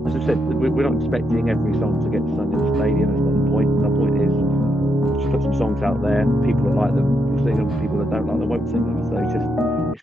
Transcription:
<<
  \new Staff \with { instrumentName = "Grand piano" } { \time 6/8 \key ees \minor \tempo 4. = 48 r2. | r2. | r2. | r2 ges''8 ees''8 | }
  \new Staff \with { instrumentName = "Grand piano" } { \clef bass \time 6/8 \key ees \minor ees,16 ees16 ges16 ees16 bes,16 ees16 bes,16 ees16 ges16 ees16 bes,16 ees16 | des,16 des16 f16 des16 aes,16 des16 aes,16 des16 f16 des16 aes,16 des16 | des,16 des16 des'16 des16 bes,16 des16 bes,16 des16 des'16 des16 bes,16 des16 | ees,16 ees16 ges16 ees16 bes,16 ees16 bes,16 ees16 ges16 ees16 bes,16 ees16 | }
>>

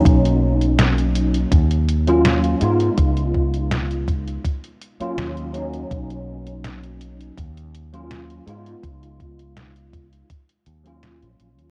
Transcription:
<<
  \new Staff \with { instrumentName = "Tine electric piano" } { \time 4/4 \key ees \minor \tempo 4 = 82 <ges bes des' ees'>2 r8. <ges bes des' f'>8. <aes ces' ees' f'>8~ | <aes ces' ees' f'>2 r8. <ges bes des' f'>8. <ges bes des' ees'>8~ | <ges bes des' ees'>2 r8. <ges bes des' f'>8. <aes ces' ees' f'>8~ | <aes ces' ees' f'>2 r8. <ges bes des' f'>4~ <ges bes des' f'>16 | }
  \new Staff \with { instrumentName = "Fretless electric bass" } { \clef bass \time 4/4 \key ees \minor b,,2 ees,4. aes,16 r16 | des,2 r4 ees,4 | b,,2 ees,4. aes,16 r16 | des,2 r8 ees,8. bes,,16 bes,,16 ees,16 | }
  \new DrumStaff \with { instrumentName = "Drums" } \drummode { \time 4/4 <hh bd>16 hh8 hh16 <hh sn>16 hh16 hh16 hh16 <hh bd>16 hh16 hh16 hh16 <hh sn>16 hh16 hh16 hh16 | <hh bd>16 hh16 bd16 hh16 <hh sn>16 hh16 <hh bd>16 hh16 <hh bd>16 hh16 hh16 hh16 <hh sn>16 hh16 hh16 hh16 | <hh bd>16 hh8 hh16 <hh sn>16 hh16 hh16 hh16 <hh bd>16 hh16 hh16 hh16 <hh sn>16 hh16 hh16 hh16 | <hh bd>16 hh16 <hh bd>16 hh16 <hh sn>16 hh16 <hh bd>16 hh16 <hh bd>16 hh16 hh16 hh16 <hh sn>16 hh16 hh16 hh16 | }
>>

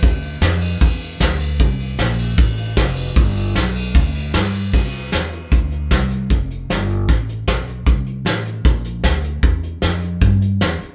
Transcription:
<<
  \new Staff \with { instrumentName = "Upright bass" } { \clef bass \time 4/4 \key c \major \tempo 4 = 153 d,4 f,4 e,4 d,4 | c,4 bes,,4 a,,4 f,,4 | g,,4 b,,4 d,4 g,4 | c,4 e,4 d,4 c,4 |
f,,4 g,,4 a,,4 b,,4 | c,4 a,,4 bes,,4 d,4 | e,4 f,4 g,4 e,8 r8 | }
  \new DrumStaff \with { instrumentName = "Drums" } \drummode { \time 4/4 <bd cymr>8 cymr8 <cymr sn>8 cymr8 <bd cymr>8 cymr8 <bd cymr sn>8 cymr8 | <bd cymr>8 cymr8 <cymr sn>8 cymr8 <bd cymr sn>8 cymr8 <bd cymr sn>8 cymr8 | <bd cymr>8 cymr8 <cymr sn>8 cymr8 <bd cymr>8 cymr8 <cymr sn>8 cymr8 | <cymc bd>8 hh8 <hh sn>8 hh8 <hh bd>8 hh8 <hh bd sn>8 hh8 |
<hh bd>8 hh8 <hh sn>8 hh8 <hh bd sn>8 hh8 <hh bd sn>8 hh8 | <hh bd>8 hh8 <hh sn>8 hh8 <hh bd>8 hh8 <hh bd sn>8 hh8 | <hh bd>8 hh8 <hh sn>8 hh8 <hh bd>8 hh8 <hh sn>8 hh8 | }
>>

